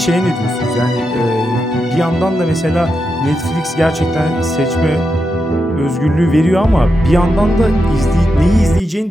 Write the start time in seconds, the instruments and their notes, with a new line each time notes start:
Already playing: ambient pad B3 D4 F#4 B4, grand piano D4 D5, violin section F#5
0.23 cello section B2
0.42 cello section B2
0.61 cello section B2, grand piano D4 D5, violin section B5
0.80 cello section B2
0.98 cello section B2, violin section A5
1.18 cello section B2
1.55 cello section B2
1.74 cello section B2, violin section F#5
1.93 cello section B2
2.12 cello section E2, ambient pad B3 E4 G4 B4, violin section E5
2.50 cello section E2
2.68 cello section E2
2.87 cello section E2, violin section A5
3.06 cello section E2
3.25 cello section E2, violin section G5
3.44 cello section E2
3.82 cello section E2
4.00 cello section E2, grand piano B3 B4, violin section F#5
4.20 cello section E2
4.38 cello section E2, violin section E5
4.76 cello section E2
4.95 cello section E2
5.14 cello section E2
5.32 cello section E2
5.51 cello section E2, grand piano A3 A4
5.70 cello section E2
6.08 cello section E2
6.27 cello section E2
6.46 cello section E2
6.64 sub bass E1, double bass section E2, analog synth bass E2, cello section E3, ambient pad B3 E4 G4 B4, viola section E4, violin section G4 B4, taiko, impact
6.83 analog synth bass E2
7.02 analog synth bass E2, double bass section E2, viola section G3, grand piano E4
7.21 double bass section E2, analog synth bass E2, viola section E4
7.40 analog synth bass E2, double bass section E2, cello section A3, viola section B3
7.58 analog synth bass E2, double bass section E2, viola section G3
7.77 analog synth bass E2, double bass section E2, cello section G3, viola section E4
7.96 analog synth bass E2, double bass section E2, viola section B3
8.14 analog synth bass E2
8.34 analog synth bass E2, double bass section E2, viola section E4, taiko
8.53 analog synth bass E2, double bass section E2, cello section E3, viola section B3
8.71 analog synth bass E2, double bass section E2, viola section G3